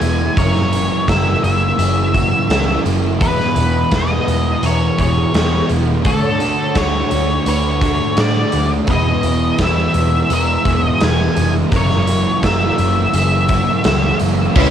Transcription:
Already playing: E2 B2 E3 G#5
0.01 E1 G#3 B3 E4, closed hi-hat
0.37 F#1 F#2 C#3 E3 F#3 A#3 E4 A#4 C#5, kick, closed hi-hat
0.56 snare
0.72 C#3 E3 F#3 A#3 E4, closed hi-hat
1.07 F#1 F#2 C#3 E3 F#3 A#3 E4 A#4 E5, kick, snare, closed hi-hat
1.43 F#1 E3 A#3 E4 E5, closed hi-hat
1.78 F#1 F#2 C#3 E3 F#3 A#3 E4 G#4, closed hi-hat
2.14 E3 A#3 E4 F#4, kick, closed hi-hat
2.49 C#2 F#2 C#3 E3 F#3 A#3 E4, snare, closed hi-hat
2.85 F#1 E3 A#3 E4, closed hi-hat
3.20 E1 E2 B2 E3 G#3 B3 E4 B4, kick, closed hi-hat
3.40 snare
3.56 E1 B2 E3 G#3 B3 E4, closed hi-hat
3.91 E1 E2 B2 E3 G#3 B3 B4 D#5, kick, snare, closed hi-hat
3.95 E4
4.27 E1 G#3 B3 E4, closed hi-hat
4.62 E1 E2 B2 E3 G#3 B3 E4 A#4 C#5, closed hi-hat
4.97 E1 G#3 B3 E4 G#4 C#5, kick, closed hi-hat
5.32 E1 E2 B2 E3 G#3 B3 E4, snare, closed hi-hat
5.68 E1 G#3 B3 E4, closed hi-hat
6.04 D2 D3 A3 D4 F#4 A4 C#5, kick, closed hi-hat
6.38 A3 D4 F#4, closed hi-hat
6.75 D2 D3 A3 D4 F#4 C#5, kick, snare, closed hi-hat
7.10 D2 A3 D4 F#4, closed hi-hat
7.45 D2 D3 A3 D4 F#4 B4 C#5, closed hi-hat
7.81 A3 D4 F#4 A4, kick, closed hi-hat
8.17 A2 D3 A3 D4 F#4 D5, snare, closed hi-hat
8.52 D2 A3 D4 F#4, closed hi-hat
8.87 E1 E2 B2 E3 G#3 B3 E4 B4 D#5, kick, closed hi-hat
9.23 E1 B2 E3 G#3 B3 E4, closed hi-hat
9.57 E1 E2 B2 E3 G#3 B3 E4 B4, kick, snare, closed hi-hat
9.63 E5
9.94 E1 G#3 B3 E4, closed hi-hat
10.29 E1 E2 B2 E3 G#3 B3 E4 A#4, closed hi-hat
10.34 E5
10.65 E1 G#3 B3 E4 G#4, kick, closed hi-hat
10.84 D#5
11.00 E1 E2 B2 E3 G#3 B3 E4 G#5, snare, closed hi-hat
11.36 F1 G#3 B3 E4, closed hi-hat
11.71 F#1 F#2 C#3 E3 F#3 A#3 E4 A#4, kick, closed hi-hat
11.76 C#5
11.91 snare
12.06 C#3 E3 F#3 A#3 E4, closed hi-hat
12.42 F#1 F#2 C#3 E3 F#3 A#3 E4 A#4 E5, kick, snare, closed hi-hat
12.78 F#1 E3 A#3 E4, closed hi-hat
13.14 F#1 F#2 C#3 E3 F#3 A#3 E4 G#4 E5, closed hi-hat
13.49 E3 A#3 E4 F#4, kick, closed hi-hat
13.84 C#2 F#2 C#3 E3 F#3 A#3 E4, snare, closed hi-hat
14.20 F#1 E3 A#3 E4, closed hi-hat
14.55 C#2 C#3 G#3 C#4 E4 B4, kick, crash

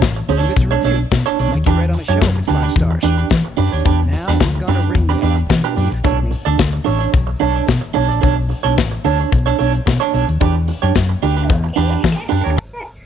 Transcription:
0.01 A1, muted clean electric guitar stroke, kick, snare, closed hi-hat
0.16 muted clean electric guitar stroke
0.29 D2 D4 A4 C#5, open hi-hat
0.43 D4 A4 C#5, closed hi-hat
0.56 B1, muted clean electric guitar stroke, kick, closed hi-hat
0.71 D4 A4 C#5
0.84 B1 D4 A4 C#5, open hi-hat
0.97 muted clean electric guitar stroke, closed hi-hat
1.11 B2, muted clean electric guitar stroke, kick, snare, closed hi-hat
1.26 D4 A4 C#5
1.39 B1 D4 A4 C#5, open hi-hat
1.53 D#2, muted clean electric guitar stroke, closed hi-hat
1.66 E2 D4 G4 B4, kick, closed hi-hat
1.81 muted clean electric guitar stroke
1.93 muted clean electric guitar stroke, open hi-hat
2.08 F#2 D4 G4 C#5, closed hi-hat
2.21 F#2, kick, snare, closed hi-hat
2.36 muted clean electric guitar stroke
2.48 D2 D4 G4 B4, open hi-hat
2.63 D4 G4 B4, closed hi-hat
2.76 E2, kick, closed hi-hat
2.91 muted clean electric guitar stroke
3.03 E2 D4 G4 B4, open hi-hat
3.18 D4 G4 B4, closed hi-hat
3.30 E3, muted clean electric guitar stroke, kick, snare, closed hi-hat
3.45 muted clean electric guitar stroke
3.57 F#2 D4 G4 B4, open hi-hat
3.72 D#2 D4 G4 C#5, closed hi-hat
3.85 E2 D4 G4 B4, kick, closed hi-hat
4.00 muted clean electric guitar stroke
4.12 muted clean electric guitar stroke, open hi-hat
4.28 E2 D4 G4 B4, snare, closed hi-hat
4.40 D2, muted clean electric guitar stroke, kick, snare, closed hi-hat
4.55 muted clean electric guitar stroke
4.67 F#2 D4 G4 B4, open hi-hat
4.82 D4 G4 B4, closed hi-hat
4.95 E2, muted clean electric guitar stroke, kick, closed hi-hat
5.09 D4 G4 B4
5.22 E2 D4 G4 B4, open hi-hat
5.37 muted clean electric guitar stroke, closed hi-hat
5.49 E3, muted clean electric guitar stroke, kick, snare, closed hi-hat
5.64 D4 G4 B4
5.76 F#2 D4 G4 B4, open hi-hat
5.91 A#1, closed hi-hat
6.04 B1 D4 A4 C#5, kick, closed hi-hat
6.18 muted clean electric guitar stroke
6.31 muted clean electric guitar stroke, open hi-hat
6.45 D2 D4 A4 D5, closed hi-hat
6.58 D2, muted clean electric guitar stroke, kick, snare, closed hi-hat
6.73 muted clean electric guitar stroke
6.84 A1 D4 A4 C#5, open hi-hat
6.99 D4 A4 C#5, closed hi-hat
7.12 B1, muted clean electric guitar stroke, kick, closed hi-hat
7.27 muted clean electric guitar stroke
7.40 B1 D4 A4 C#5, open hi-hat
7.54 D4 A4 C#5, closed hi-hat
7.67 B2, muted clean electric guitar stroke, kick, snare, closed hi-hat
7.81 muted clean electric guitar stroke
7.94 B1 D4 A4 C#5, open hi-hat
8.08 A#1 D4 A4 D5, closed hi-hat
8.21 B1 D4 A4 C#5, kick, closed hi-hat
8.36 muted clean electric guitar stroke
8.49 muted clean electric guitar stroke, open hi-hat
8.63 B1 D4 A4 C#5, closed hi-hat
8.76 A1, muted clean electric guitar stroke, kick, snare, closed hi-hat
8.91 muted clean electric guitar stroke
9.05 D2 D4 A4 C#5, open hi-hat
9.19 D4 A4 C#5, closed hi-hat
9.32 B1, muted clean electric guitar stroke, kick, closed hi-hat
9.46 D4 A4 C#5
9.59 B1 D4 A4 C#5, open hi-hat
9.73 muted clean electric guitar stroke, closed hi-hat
9.86 B2, muted clean electric guitar stroke, kick, snare, closed hi-hat
10.00 D4 A4 C#5
10.13 B1 D4 A4 C#5, open hi-hat
10.27 D#2, muted clean electric guitar stroke, closed hi-hat
10.41 E2 D4 G4 B4, kick, closed hi-hat
10.56 muted clean electric guitar stroke
10.68 muted clean electric guitar stroke, open hi-hat
10.82 F#2 D4 G4 C#5, closed hi-hat
10.95 F#2, kick, snare, closed hi-hat
11.09 muted clean electric guitar stroke
11.23 D2 D4 G4 B4, open hi-hat
11.37 D4 G4 B4, closed hi-hat
11.49 E2, muted clean electric guitar stroke, kick, closed hi-hat
11.64 muted clean electric guitar stroke
11.76 E2 D4 G4 B4, open hi-hat
11.90 D4 G4 B4, closed hi-hat
12.03 E3, muted clean electric guitar stroke, kick, snare, closed hi-hat
12.17 muted clean electric guitar stroke
12.29 F#2 D4 G4 B4, open hi-hat
12.44 D#2 D4 G4 C#5, closed hi-hat

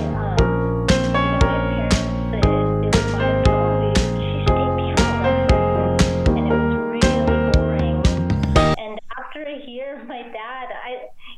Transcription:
Already playing: D#2 F3 G#3 A#3 C4 C#4 G#4 A#4 C5
0.13 G#1
0.37 A#1 F3 A#3 C#4 A#4, kick
0.88 A#1 C4 C5, kick, snare, clap
1.03 snare
1.14 C#4 C#5
1.41 A#1 A#3 A#4, kick
1.91 kick, snare, clap
2.42 G#1 D#3 G#3 C4 G#4, kick
2.93 G#1 A#3 A#4, kick, snare, clap
3.07 snare
3.20 C4 C5
3.45 G#1 G#3 G#4, kick
3.96 A#1, kick, snare, clap
4.22 G1
4.46 F1 F3 G#3 C4 G#4, kick
4.97 F1 A#3 A#4, kick, snare, clap
5.24 C4 C5
5.49 F1 G#3 G#4, kick
5.75 F3 G#3 C4
6.00 kick, snare, clap
6.26 D#2 D#3 G3 A#3, kick
6.50 A#3 A#4
7.02 D#2 D#3 G3 A#3 C4 C5, kick, snare, clap
7.28 A#3 A#4, floor tom
7.54 D#2, kick
7.79 floor tom
8.04 F2, kick, snare
8.17 high tom
8.30 C#2, mid tom
8.43 floor tom
8.55 D#2 A#2 D#3 A#3 D#4 G4 D#5, kick, crash

